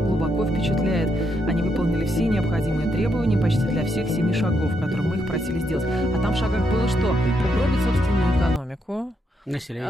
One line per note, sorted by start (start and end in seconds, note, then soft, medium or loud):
0.00 4.48 A1 medium
0.00 4.50 E3 medium
0.00 4.51 A3 medium
0.00 4.51 D4 medium
0.00 4.51 G4 medium
0.00 4.51 C5 medium
0.00 8.56 F#5 medium
0.10 0.19 A2 medium
0.24 0.29 E3 loud
0.37 0.50 A2 medium
0.51 0.64 A2 medium
0.65 0.74 C3 medium
0.79 0.92 C4 medium
0.93 1.02 A2 medium
1.06 1.15 A2 medium
1.20 1.26 E3 medium
1.34 1.46 A2 medium
1.47 1.61 A2 medium
1.61 1.70 C3 medium
1.75 1.88 C4 loud
1.89 1.98 A2 medium
2.02 2.12 A2 medium
2.16 2.22 E3 medium
2.30 2.43 A2 medium
2.44 2.57 A2 loud
2.58 2.67 C3 medium
2.71 2.84 C4 medium
2.85 2.94 A2 medium
2.99 3.08 A2 medium
3.13 3.18 E3 loud
3.26 3.39 A2 medium
3.40 3.53 A2 medium
3.54 3.63 C3 medium
3.68 3.81 C4 medium
3.82 3.91 A2 medium
3.95 4.05 A2 medium
4.09 4.15 E3 loud
4.23 4.35 A2 medium
4.37 4.50 A2 medium
4.50 8.56 B1 medium
4.50 4.59 D#2 medium
4.50 8.56 F#3 medium
4.64 4.77 F#2 medium
4.78 4.87 B2 medium
4.91 5.01 B2 medium
4.91 8.56 F#4 medium
5.00 8.56 B3 medium
5.05 5.11 F#2 loud
5.18 5.32 B2 medium
5.18 8.56 D#4 medium
5.33 5.46 B2 loud
5.47 5.56 D#2 medium
5.61 5.74 F#2 medium
5.70 8.56 B4 medium
5.74 5.84 B2 medium
5.88 5.97 B2 medium
6.02 6.07 F#2 medium
6.16 6.28 B2 medium
6.29 6.42 B2 loud
6.43 6.52 D#2 medium
6.57 6.70 F#2 medium
6.71 6.80 B2 medium
6.84 6.93 B2 medium
6.98 7.04 F#2 loud
7.12 7.24 B2 medium
7.26 7.39 B2 loud
7.39 7.49 D#2 medium
7.53 7.66 F#2 medium
7.67 7.76 B2 medium
7.81 7.90 B2 medium
7.94 8.00 F#2 loud
8.08 8.21 B2 medium
8.22 8.35 B2 medium
8.36 8.45 D#2 medium
8.49 8.56 F#2 medium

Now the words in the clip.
глубоко впечатляет. Они выполнили все необходимые требования почти для всех семи шагов, которые мы их просили сделать. А там в шагах было что? Угробить собственную экономику, Население.